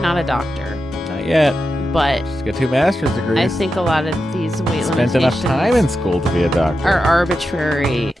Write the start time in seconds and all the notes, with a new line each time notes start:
Already playing: C#2 C#3 E3 C#4 E4 G#4
0.40 E3 C#4 E4 G#4
0.66 C#4 E4 G#4
0.92 E2 E3 C#4 E4 G#4
1.45 C#2 C#3 E3 C#4 E4 G#4
1.98 E3 C#4 E4 G#4
2.53 E2 E3 C#4 E4 G#4
2.80 F#2 C#4 E4 G#4
3.06 F#2 C#3 E3 A3 C#4 A4, cajon bass
3.20 cajon slap
3.60 E3 A3 C#4 A4
3.72 cajon slap
3.86 E3 A3 C#4 A4, cajon bass
3.99 cajon slap
4.12 A2 E3 A3 C#4 A4, cajon slap
4.53 cajon slap
4.66 F#2 C#3 E3 A3 C#4 A4, cajon bass
4.80 cajon slap
4.93 cajon slap
5.20 E3 A3 C#4 A4
5.32 cajon slap
5.46 E3 A3 C#4 A4, cajon bass
5.59 cajon slap
5.72 D2 E3 A3 C#4 A4, cajon slap
6.12 cajon slap
6.25 C#2 C#3 E3 C#4 E4 G#4, cajon bass
6.52 cajon slap
6.78 E3 C#4 E4 G#4
6.91 cajon slap
7.05 C#4 E4 G#4, cajon bass
7.19 cajon slap
7.31 E2 E3 C#4 E4 G#4, cajon slap
7.59 C#4 E4 G#4
7.72 cajon slap
7.84 C#2 C#3 E3 C#4 E4 G#4, cajon bass
7.98 cajon slap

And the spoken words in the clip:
not a doctor, Not yet. but Just got two master's degrees. I think a lot of these weight spent limitations enough time in school to be a doctor. are arbitrary